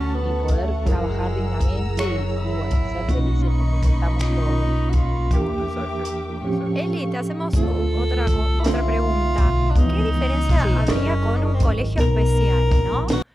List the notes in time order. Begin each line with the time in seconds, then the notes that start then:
Already playing: D2 D3 A3 C#4 F#4 A4 C#5 F#5 A5 C#6
0.14 B3
0.48 A3, kick, closed hi-hat
0.86 F#1 F#3 G#3 E4 G#4 A#4 A#5 E6, kick, closed hi-hat
1.61 kick, closed hi-hat
1.97 F#3 E4 F#4 G#4 C#5, finger snap, closed hi-hat
2.36 E4
2.71 G#1, kick, closed hi-hat
3.08 B1 B2 A#3 C#4 D#4 F#4 D#5 B5 C#6, kick, closed hi-hat
3.42 F4
3.48 D#4
3.83 kick, closed hi-hat
4.19 B2 A#3 C#4 D#4 F4, finger snap, closed hi-hat
4.90 F#4, closed hi-hat
4.94 F4, kick
5.31 E2 E3 A#3 D4 G4 A#4 E5 G5 D6, kick, closed hi-hat
6.05 closed hi-hat
6.42 A2 F3 C4 C#4 G4 A4 F5 C#6
7.53 D2 D3 A3 C4 E4 A4, kick, closed hi-hat
7.63 F4
8.27 C2, kick, closed hi-hat
8.60 E4
8.64 D3 A3 C4 D#4 F4, snare, closed hi-hat
8.74 E5
9.38 B1, kick, closed hi-hat
9.71 D4
9.76 C#2 C#3 G#3 B3 D#4, kick, closed hi-hat
9.85 E3
10.49 B1, kick, closed hi-hat
10.87 F#1 F#3 C#4 E4 G#4 A#4 D5, snare, closed hi-hat
10.96 D#5
11.36 D#4
11.45 C#4
11.54 C4
11.60 G#1 C#4, kick, closed hi-hat
11.97 B1 B2 B3 D#4 A#4, kick, closed hi-hat
12.72 A#1, kick, closed hi-hat
13.08 D#3 B3 D#4 B4, snare, closed hi-hat
13.13 F#4